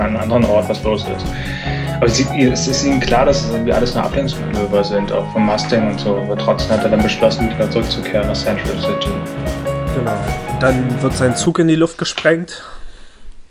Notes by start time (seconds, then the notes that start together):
0.01 F#1 F#2 C#3 F#3 C#5, kick
0.21 F#2 C#3 F#4, closed hi-hat
0.42 F#2 C#3 F#3 A#3 D#5, kick, snare
0.62 F#2 C#3 C#4 F#5, closed hi-hat
0.73 snare
0.83 F#2 C#3 F#4, kick
0.95 F#1
1.01 F#2 C#4 F5, closed hi-hat
1.05 F#1 C#3 F#3 F#5
1.24 A#1 F#2 C#3 F#3, kick, snare
1.36 C2
1.45 F#2 C#3 C#4, closed hi-hat
1.63 C#2 C#3 E3 G#3 F5, kick
1.67 F#5
1.86 C#3 E3 G#4 E5, closed hi-hat
2.06 C#3 E3 G#3 C#4 C#5, kick, snare
2.26 C#3 E3 E4 F5, closed hi-hat
2.30 F#5
2.39 snare
2.47 C#3 E3 G#4 E5, kick
2.58 E2
2.67 C#2 C#3 E3 G#3 E4 C#5, closed hi-hat
2.88 C#3 E3 G#3 F5, kick, snare
2.93 F#5
3.09 D2 C#3 E3 E4, closed hi-hat
3.13 E5
3.30 D#2 D#3 F#3 A#3, kick
3.34 C#5
3.50 D#3 F#3 A#4 D#5, closed hi-hat
3.71 D#3 F#3 A#3 C#4, kick, snare
3.91 D#3 F#3 D#4, closed hi-hat
4.02 snare
4.11 D#3 F#3 A#4, kick
4.22 D#2
4.32 D#2 D#3 F#3 A#3 D#4, closed hi-hat
4.53 F#2 D#3 F#3 F#5, kick, snare
4.64 A#1
4.73 D#3 F#3 D#4 G#5, closed hi-hat
4.93 G#2 D#3 G#3 A5
4.97 A#5
5.15 G#2 D#3 G#4
5.36 G#2 D#3 G#3 C4 G#5
5.56 G#2 D#3 D#4 F#5
5.77 C#3 G#3 C#4 F5
5.97 C#3 G#3 C#4 F4
6.17 C#3 G#3 D#5
6.37 C#3 G#3 F4 C#5
6.58 F#1 F#2 C#3 F#3 A#3 C#4 D#5, kick, crash
6.78 F#2 C#3 F#3 A#3 C#4 F5, closed hi-hat
6.90 D#2
6.99 F#2 C#3 F#3 A#3 C#4 F#5, kick, snare, closed hi-hat
7.10 closed hi-hat
7.19 D#2 F#2 C#3 F#3 A#3 C#4 G#5, closed hi-hat
7.39 F#2 C#3 F#3 A#3 C#4 F#5, kick, closed hi-hat
7.52 D#2
7.60 F#2 C#3 F#3 A#3 C#4, closed hi-hat
7.81 A#1 F#2 C#3 F#3 A#3 C#4, kick, snare, closed hi-hat
7.93 closed hi-hat
8.01 F#2 C#3 F#3 A#3 C#4, closed hi-hat
8.13 C2, closed hi-hat
8.22 C#2 C#3 E3 G#3 C#4 E5, kick, closed hi-hat
8.43 G#1 C#3 E3 G#3 C#4, closed hi-hat
8.64 C#3 E3 G#3 C#4, kick, snare, closed hi-hat
8.76 E2
8.83 C#3 E3 G#3 C#4 C#5, closed hi-hat
9.05 E2 C#3 E3 G#3 C#4, kick, closed hi-hat
9.25 C#3 E3 G#3 C#4, closed hi-hat
9.36 C#2
9.45 C#3 E3 G#3 C#4 D#5, kick, snare, closed hi-hat
9.57 closed hi-hat
9.65 C#2 C#3 E3 G#3 C#4 C#5, closed hi-hat
9.87 D#2 D#3 F#3 A#3 D#4, kick, closed hi-hat
10.07 D#3 F#3 A#3 D#4 F5, closed hi-hat
10.19 C#2
10.27 D#3 F#3 A#3 D#4 F#5, kick, snare, closed hi-hat
10.38 closed hi-hat
10.47 C#2 D#3 F#3 A#3 D#4 G#5, closed hi-hat
10.68 D#3 F#3 A#3 D#4 F#5, kick, closed hi-hat
10.80 C#3
10.89 D#3 F#3 A#3 D#4, closed hi-hat
11.09 F#2 D#3 F#3 A#3 D#4, kick, snare, closed hi-hat
11.21 closed hi-hat
11.29 D#3 F#3 A#3 D#4 F5, closed hi-hat
11.40 G#2, closed hi-hat